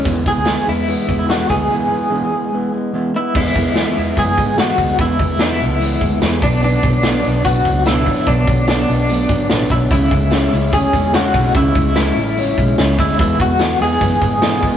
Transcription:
<<
  \new Staff \with { instrumentName = "Clean electric guitar" } { \time 4/4 \key e \mixolydian \tempo 4 = 146 r8 gis'4 e'4~ e'16 e'16 fis'8 gis'8~ | gis'2~ gis'8 r4 e'8 | e'2 gis'4 fis'4 | e'4 e'2 r8 d'8 |
d'2 fis'4 e'4 | d'4 d'2 r8 e'8 | e'2 gis'4 fis'4 | e'4 e'2 r8 e'8 |
e'8 fis'4 gis'2~ gis'8 | }
  \new Staff \with { instrumentName = "Clean electric guitar" } { \time 4/4 \key e \mixolydian <e e'>8 b8 e'8 gis8 b8 gis8 e'8 b8 | <e e'>8 b8 d'16 e'16 gis8 b8 gis8 e'8 b8 | e8 gis8 b8 e'8 b8 gis8 e'8 gis8 | e8 gis8 b8 d'16 e'16 b8 gis8 e'8 b,8 |
b,8 fis8 a16 b16 d'8 b8 fis8 d'8 fis8 | b,8 fis8 b8 d'8 a16 b16 fis8 d'8 fis8 | cis8 gis8 cis'8 e'8 cis'8 gis8 d'16 e'16 gis8 | cis8 gis8 b16 cis'16 e'8 cis'8 gis8 e'8 gis8 |
e8 gis8 b8 e'8 b8 gis8 e'8 gis8 | }
  \new Staff \with { instrumentName = "Clean electric guitar" } { \time 4/4 \key e \mixolydian <e gis b e'>8 <gis b e'>8 <e gis b e'>8 <gis b e'>8 <e gis b e'>8 <gis b e'>8 <e gis b e'>8 <gis b e'>8 | <e gis b e'>8 <gis b e'>8 <e gis b e'>8 <gis b e'>8 <e gis b e'>8 <gis b e'>8 <e gis b e'>8 <gis b e'>8 | <e gis b e'>8 <gis b e'>8 <e gis b e'>8 <gis b e'>8 <e gis b e'>8 <gis b>8 <e gis b e'>8 <gis b e'>8 | <e gis b e'>8 <gis b e'>8 <e gis b e'>8 <gis b>8 <e gis b e'>8 <gis b e'>8 <e gis b e'>8 <fis b>8 |
<b, fis b d'>8 <fis b d'>8 <b, fis b d'>8 <fis b d'>8 <b, fis b d'>8 <fis b d'>8 <b, fis b d'>8 <fis b d'>8 | <b, fis b d'>8 <fis b d'>8 <b, fis b d'>8 <fis b d'>8 <b, fis b d'>8 <fis b d'>8 <b, fis b d'>8 <fis b d'>8 | <cis gis cis' e'>8 <gis cis' e'>8 <cis gis cis' e'>8 <gis cis' e'>8 <cis gis cis' e'>8 <gis cis' e'>8 <cis gis cis' e'>8 <gis cis' e'>8 | <cis gis cis' e'>8 <gis cis'>8 <cis gis cis' e'>8 <gis cis' e'>8 <cis gis cis' e'>8 <gis cis' e'>8 <cis gis cis' e'>8 <gis cis' e'>8 |
<e gis b e'>8 <gis b e'>8 <e gis b e'>8 <gis b e'>8 <e gis b e'>8 <gis b e'>8 <e gis b e'>8 <gis b e'>8 | }
  \new Staff \with { instrumentName = "Fingered electric bass" } { \clef bass \time 4/4 \key e \mixolydian e,8. d,8 r16 e,8. r16 e,4 d,8 | r1 | e,8 e,8. r16 e,8 fis,8 gis,4 d,8 | e,8 e,4 cis,4 d,8 e,8 b,,8~ |
b,,8 b,,4 b,,8 b,,8 cis,4 a,,8 | b,,8 b,,4 b,,4 gis,,8 a,,8 b,,8 | cis,8 cis,4 cis,8 d,8 e,4 b,,8 | cis,8 cis,4 a,,4 b,,8 cis,8 d,8 |
e,8 e,4 e,8 fis,8 gis,4 d,8 | }
  \new DrumStaff \with { instrumentName = "Drums" } \drummode { \time 4/4 <hh bd>8 <hh bd>8 <hh sn>8 hh8 hh8 <hh bd>8 <hh sn>8 <hh bd>8 | r4 r4 r4 r4 | <cymc bd>8 <hh bd>8 <hh sn>8 hh8 <hh bd>8 <hh bd>8 <hh sn>8 <hho bd>8 | <hh bd>8 <hh bd>8 <hh sn>8 hh8 hh8 <hh bd>8 <hh sn>8 <hho bd>8 |
hh8 <hh bd>8 <hh sn>8 hh8 <hh bd>8 <hh bd>8 <hh sn>8 <hho bd>8 | <hh bd>8 <hh bd>8 <hh sn>8 hh8 hh8 <hh bd>8 <hh sn>8 <hh bd>8 | <hh bd>8 <hh bd>8 <hh sn>8 hh8 <hh bd>8 <hh bd>8 <hh sn>8 <hho bd>8 | <hh bd>8 <hh bd>8 <hh sn>8 hh8 hh8 <hh bd>8 <hh sn>8 <hho bd>8 |
<hh bd>8 <hh bd>8 <hh sn>8 hh8 <hh bd>8 <hh bd>8 <hh sn>8 <hho bd>8 | }
>>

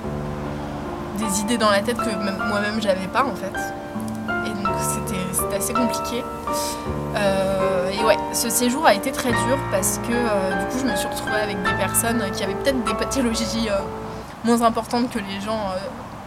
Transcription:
\new Staff \with { instrumentName = "Grand piano" } { \time 12/8 \key d \minor \tempo 4. = 52 << { r4. <d'' a'' d'''>4 <e'' e'''>8 <f'' d''' f'''>4. <g'' g'''>4 <f'' f'''>8 | <e'' bes'' e'''>4 <d'' d'''>8 <e'' bes'' e'''>4 <d'' bes'' d'''>4. <c'' c'''>8 <bes' g'' bes''>4. | <bes'' d''' bes'''>4 <aes'' aes'''>8 <g'' g'''>8 <aes'' aes'''>8 <g'' g'''>8 <a'' e''' a'''>4. <e'' cis''' e'''>4. | } \\ { d,8 d'8 f'8 d'8 a,8 f'8 a,8 d'8 f'8 d'8 a,8 f'8 | d,8 bes8 g'8 d'8 bes8 d'8 d,8 bes8 g'8 d'8 bes8 d'8 | bes,,8 aes8 aes'8 d'8 d''8 aes'8 a,,8 a8 g'8 a'8 cis''8 a'8 | } >> }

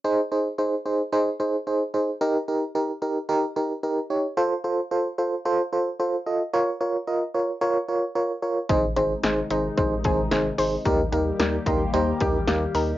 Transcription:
<<
  \new Staff \with { instrumentName = "FM electric piano" } { \time 4/4 \key aes \major \tempo 4 = 111 <ees' aes' c''>8 <ees' aes' c''>8 <ees' aes' c''>8 <ees' aes' c''>8 <ees' aes' c''>8 <ees' aes' c''>8 <ees' aes' c''>8 <ees' aes' c''>8 | <ees' g' bes'>8 <ees' g' bes'>8 <ees' g' bes'>8 <ees' g' bes'>8 <ees' g' bes'>8 <ees' g' bes'>8 <ees' g' bes'>8 <ees' g' des''>8 | <f' a' c''>8 <f' a' c''>8 <f' a' c''>8 <f' a' c''>8 <f' a' c''>8 <f' a' c''>8 <f' a' c''>8 <f' a' ees''>8 | <f' bes' des''>8 <f' bes' des''>8 <f' bes' ees''>8 <f' bes' des''>8 <f' bes' des''>8 <f' bes' des''>8 <f' bes' des''>8 <f' bes' des''>8 |
<ees' aes' c''>8 <ees' aes' c''>8 <ees' aes' c''>8 <ees' aes' c''>8 <ees' aes' c''>8 <ees' aes' c''>8 <ees' aes' c''>8 <ees' aes' c''>8 | <ees' g' bes'>8 <ees' g' bes'>8 <ees' g' bes'>8 <ees' g' bes' c'''>8 <ees' g' c'' bes''>8 <ees' g' bes' g''>8 <ees' g' bes' f''>8 <ees' g' bes' ees''>8 | }
  \new Staff \with { instrumentName = "Synth arpeggio sound" } { \time 4/4 \key aes \major r1 | r1 | r1 | r1 |
aes8 c'8 aes8 ees'8 aes8 aes'8 aes8 c''8 | g8 bes8 g8 ees'8 g8 g'8 g8 bes'8 | }
  \new Staff \with { instrumentName = "Analog synth pad" } { \clef bass \time 4/4 \key aes \major r1 | r1 | r1 | r1 |
<c ees aes ees'>1 | <ees g bes g'>1 | }
  \new Staff \with { instrumentName = "Analog synth bass" } { \clef bass \time 4/4 \key aes \major r1 | r1 | r1 | r1 |
aes,,8 aes,,8 aes,,8 aes,,8 aes,,8 aes,,8 aes,,8 aes,,8 | ees,8 ees,8 ees,8 ees,8 ees,8 ees,8 ees,8 ees,8 | }
  \new DrumStaff \with { instrumentName = "Drums" } \drummode { \time 4/4 r4 r4 r4 r4 | r4 r4 r4 r4 | r4 r4 r4 r4 | r4 r4 r4 r4 |
<hh bd>8 hh8 <hh sn>8 hh8 <hh bd>8 <hh bd>8 <hh sn>8 hho8 | <hh bd>8 hh8 <hh sn>8 <hh bd>8 hh8 <hh bd>8 <hh sn>8 hho8 | }
>>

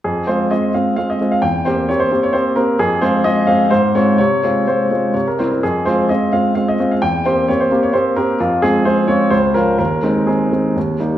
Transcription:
\new Staff \with { instrumentName = "Grand piano" } { \time 3/4 \key f \minor \tempo 4 = 128 << { aes'8 c''8 ees''8 f''8 f''16 ees''8 f''16 | g''8 c''8 des''16 c''8 des''16 c''8 bes'8 | aes'8 c''8 ees''8 f''8 c''8 des''8 | des''4 c''4 des''16 bes'16 c''16 bes'16 |
aes'8 c''8 ees''8 f''8 f''16 ees''8 f''16 | g''8 c''8 des''16 c''8 des''16 c''8 bes'8 | \key aes \major f'8 aes'8 c''8 des''8 c''8 bes'8 | bes'4 aes'4 r4 | } \\ { f,8 <aes c' f'>8 <aes c' f'>8 <aes c' f'>8 <aes c' f'>8 <aes c' f'>8 | e,8 <bes c' g'>8 <bes c' g'>8 <bes c' g'>8 <bes c' g'>8 <bes c' g'>8 | f,8 <aes c' f'>8 <aes c' f'>8 <aes c' f'>8 aes,8 <aes c' f'>8 | c8 <aes c' f'>8 <aes c' f'>8 <aes c' f'>8 c8 <g c' e'>8 |
f,8 <aes c' f'>8 <aes c' f'>8 <aes c' f'>8 <aes c' f'>8 <aes c' f'>8 | e,8 <bes c' g'>8 <bes c' g'>8 <bes c' g'>8 <bes c' g'>8 <bes c' g'>8 | f,8 <aes c' f'>8 <aes c' f'>8 <aes c' f'>8 des,8 <f des' f'>8 | ees,8 <aes c' ees'>8 <aes c' ees'>8 <aes c' ees'>8 ees,8 <g bes ees'>8 | } >> }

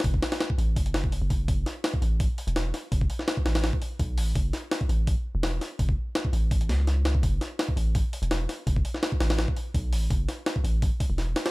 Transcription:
<<
  \new Staff \with { instrumentName = "808-style bass" } { \clef bass \time 4/4 \key fis \minor \tempo 4 = 167 fis,,8 r4 a,,8 fis,,4~ fis,,16 fis,,8. | fis,,8 r4 a,,8. r8 e,,8. r8 | fis,,8 r4 a,,8. r8. b,,8 a,,8 | fis,,8 r4 a,,8. r8 e,,8. r8 |
fis,,8 r4 a,,4 cis,4. | fis,,8 r4 a,,8. r8 e,,8. r8 | fis,,8 r4 a,,8. r8. b,,8 a,,8 | fis,,8 r4 a,,8. r8 e,,8. r8 | }
  \new DrumStaff \with { instrumentName = "Drums" } \drummode { \time 4/4 <hho bd>16 bd16 <hho sn>16 <hho sn>16 <hho sn>16 bd16 hho8 <hho bd>16 hh16 <hho sn>16 bd16 hho8 <hho bd>8 | <hho bd>8 <hho sn>8 <hho sn>16 bd16 hho8 <hho bd>8 hho16 hh16 <hho sn>8 <hho sn>8 | <hho bd>16 bd16 hho16 sn16 <hho sn>16 bd16 <hho sn>16 <hho sn>16 <hho sn>16 bd16 hho8 <hho bd>8 hho8 | <hho bd>8 <hho sn>8 <hho sn>16 bd16 hho8 <hho bd>4 <hho sn>8 <hho sn>8 |
<hho bd>16 bd8. <hho sn>16 bd16 hho8 <hho bd>16 hh16 <hho sn>8 <hho sn>8 <hho sn>16 bd16 | <hho bd>8 <hho sn>8 <hho sn>16 bd16 hho8 <hho bd>8 hho16 hh16 <hho sn>8 <hho sn>8 | <hho bd>16 bd16 hho16 sn16 <hho sn>16 bd16 <hho sn>16 <hho sn>16 <hho sn>16 bd16 hho8 <hho bd>8 hho8 | <hho bd>8 <hho sn>8 <hho sn>16 bd16 hho8 <hho bd>8 <hho bd>8 <hho sn>8 <hho sn>16 <hho sn>16 | }
>>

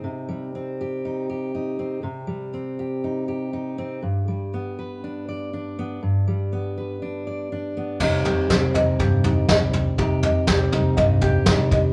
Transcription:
<<
  \new Staff \with { instrumentName = "Ukulele" } { \time 4/4 \key c \minor \tempo 4 = 121 r1 | r1 | r1 | r1 |
ees''8 g'4 ees''8 g'8 ees'8 ees''4 | ees'8 ees''8 g'8 ees'8 ees''8 g'8 ees'8 ees''8 | }
  \new Staff \with { instrumentName = "Steel-string acoustic guitar" } { \time 4/4 \key c \minor << { r4 c'8 g'8 ees'8 g'8 ees'8 c'8 | r4 c'8 g'8 ees'8 g'8 ees'8 c'8 | r4 b8 b'8 d'8 d''8 d'8 b8 | r4 b8 b'8 d'8 d''8 d'8 b8 |
<g c' ees' g'>4 c'8 ees'4 g'4. | g'4 c'8 ees'4 g'4. | } \\ { c8 g2.~ g8 | c8 g2.~ g8 | g,8 g2.~ g8 | g,8 g2.~ g8 |
c4 g4 g,4 g4 | c4 g4 g,4 g4 | } >> }
  \new Staff \with { instrumentName = "Upright bass" } { \clef bass \time 4/4 \key c \minor r1 | r1 | r1 | r1 |
c,8 r8 c,8 c,8 c,4 c,4 | c,8 r8 c,8 c,8 c,4 c,4 | }
  \new DrumStaff \with { instrumentName = "Drums" } \drummode { \time 4/4 r4 r4 r4 r4 | r4 r4 r4 r4 | r4 r4 r4 r4 | r4 r4 r4 r4 |
<cymc bd tomfh>8 tomfh8 <bd sn tomfh>8 tomfh8 <bd tomfh>8 tomfh8 <bd sn tomfh>8 tomfh8 | <bd tomfh>8 tomfh8 <bd sn tomfh>8 tomfh8 <bd tomfh>8 <bd tomfh>8 <bd sn tomfh>8 <bd tomfh>8 | }
>>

